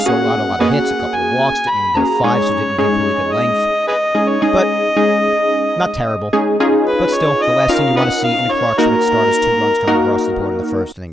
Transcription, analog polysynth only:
\new Staff \with { instrumentName = "Analog polysynth" } { \time 4/4 \key des \mixolydian \tempo 4 = 110 <bes des' ges' aes'>4 <bes des' ges' aes'>4. r4 <bes des' ges' aes'>8 | <aes des' ees' aes'>4 <aes des' ees' aes'>4. r4 <aes des' ees' aes'>8 | <aes des' ees' aes'>4 <aes des' ees' aes'>4. r4 <aes des' ees' aes'>8 | <des' ees' f' aes'>4. r8 <des' ees' f' bes'>4. r8 |
<bes ees' ges' bes'>4. r8 <bes ees' ges' bes'>4. r8 | }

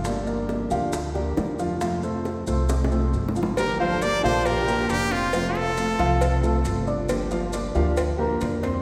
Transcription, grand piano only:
\new Staff \with { instrumentName = "Grand piano" } { \time 4/4 \key g \minor \tempo 4 = 136 <f f' f''>8 <bes bes' d''>4 <f f' f''>4 <bes bes' d''>4 <f f' f''>8 | <f f' f''>8 <a a' c''>4 <a a' c''>4 <a a' c''>4 <f f' f''>8 | r8 <f f' f''>8 <d' d'' d'''>8 <f f' f''>4 <bes bes' bes''>4 <c' c'' c'''>8 | <f f' f''>4 <a a' a''>8 <f f' f''>4 <a a' a''>4 <d' d'' d'''>8~ |
<d' d'' d'''>8 <f f' f''>8 <d' d'' d'''>8 <f f' f''>4 <bes bes' bes''>4 <c' c'' c'''>8 | }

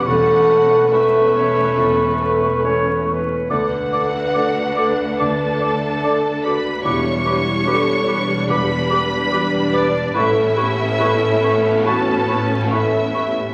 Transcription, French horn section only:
\new Staff \with { instrumentName = "French horn section" } { \time 4/4 \key a \mixolydian \tempo 4 = 71 a'2.~ a'8 r8 | b'2. a'8 fis'8 | e'4 a'8 g'8 b'8 g'8 g'8 b'8 | a'8 g'8 a'4 fis'8 e'8 a'8 g'8 | }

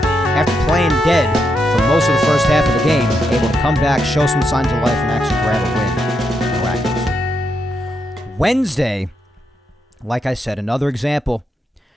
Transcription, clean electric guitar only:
\new Staff \with { instrumentName = "Clean electric guitar" } { \time 4/4 \key b \dorian \tempo 4 = 136 <cis' gis'>8 <a' cis''>8 <gis' b'>8 <fis' a'>4 <e' gis'>8 <cis' fis'>4 | <cis' e'>8 <fis' a'>8 <e' gis'>8 <d' fis'>4 <cis' e'>4 <e' gis'>8 | <fis' a'>8 <a' cis''>8 <fis' b'>8 <fis' a'>4 <e' gis'>8 <d' fis'>4 | <dis' fis'>8 <gis' b'>8 <fis' a'>8 <e' gis'>4 <dis' fis'>4 <fis' a'>8 |
fis'2. r4 | r1 | }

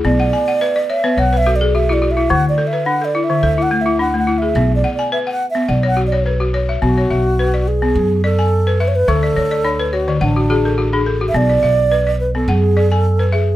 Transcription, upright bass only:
\new Staff \with { instrumentName = "Upright bass" } { \clef bass \time 4/4 \key b \dorian \tempo 4 = 106 b,,8 r4. b,,2 | d,8 r4. d,2 | b,,8 r4. b,,2 | b,,8 b,,4. fis,2 |
d,8 d,4. a,,2 | b,,8 b,,4. fis,2 | }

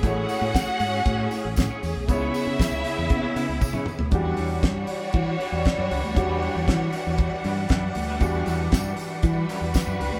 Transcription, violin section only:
\new Staff \with { instrumentName = "Violin section" } { \time 4/4 \key e \mixolydian \tempo 4 = 117 <fis' fis''>2.~ <fis' fis''>8 r8 | <e' e''>2.~ <e' e''>8 r8 | <g fis' cis''>1~ | <g fis' cis''>1 |
r2 <g fis' b'>2 | }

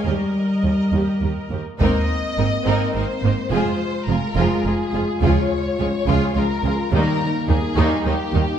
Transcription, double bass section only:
\new Staff \with { instrumentName = "Double bass section" } { \clef bass \time 3/4 \key aes \major \tempo 4 = 105 ees,8 r8 ees,8 ees,8 ees,8 ees,8 | aes,,8 r8 aes,,8 aes,,8 aes,,8 aes,,8 | f,,8 r8 f,,8 f,,8 f,,8 f,,8 | des,8 r8 des,8 des,8 des,8 des,8 |
ees,8 r8 ees,8 ees,8 ees,8 ees,8 | }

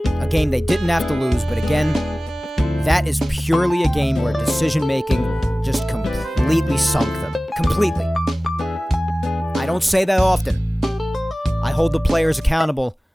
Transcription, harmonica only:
\new Staff \with { instrumentName = "Harmonica" } { \time 4/4 \key e \phrygian \tempo 4 = 95 r4 gis'8 e'16 e'16 d'4. d'8~ | d'8 r2. r8 | r4 e''8 d''16 c''16 d''16 c''16 a'8 a'8 r8 | r1 |
r1 | }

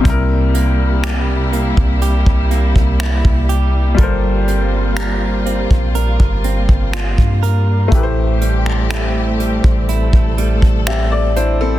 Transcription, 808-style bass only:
\new Staff \with { instrumentName = "808-style bass" } { \clef bass \time 4/4 \key g \dorian \tempo 4 = 61 c,4.~ c,16 c,8 c,8 c,8 c,8. | g,,4.~ g,,16 bes,,8 g,,8 g,,8 g,8. | a,,4.~ a,,16 a,,8 a,,8 a,,4~ a,,16 | }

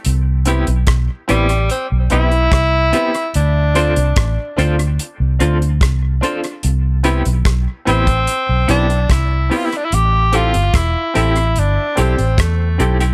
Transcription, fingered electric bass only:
\new Staff \with { instrumentName = "Fingered electric bass" } { \clef bass \time 4/4 \key c \major \tempo 4 = 73 c,8. b,,16 b,,16 r16 a,,8 r16 b,,16 b,,8 c,8 r8 | d,8. c,16 a,,16 r16 d,8 r16 c,16 d,8 c,8 r8 | c,8. b,,16 b,,16 r16 a,,8 r16 b,,16 b,,8 c,8 r8 | a,,8. g,,16 e,,16 r16 a,,8 g,,16 r16 b,,16 a,,16 e,8 b,,8 | }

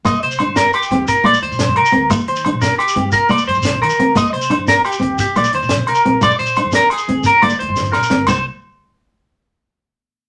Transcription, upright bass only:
\new Staff \with { instrumentName = "Upright bass" } { \clef bass \time 12/8 \key c \minor \tempo 4. = 116 c,16 r16 c8. g,8 r8. ees,8 r8 bes,,16 r16 ees,16 bes,16 bes,,16 g,16 c16 r16 d,8 | ees,16 r16 ees8. bes,,8 r8. g,8 r8 c,16 r16 g,16 c16 c,16 bes,,16 ees16 r16 d,8 | c,16 r16 c8. g,8 r8. ees,8 r8 bes,,16 r16 ees,16 bes,16 bes,,16 g,16 c16 r16 bes,,8 | bes,,16 r16 bes,8. f,8 r8. d,8 r8 g,,16 r16 d,16 g,16 g,,16 f,16 bes,16 r16 g,,8 |
c,8 r1 r4. | }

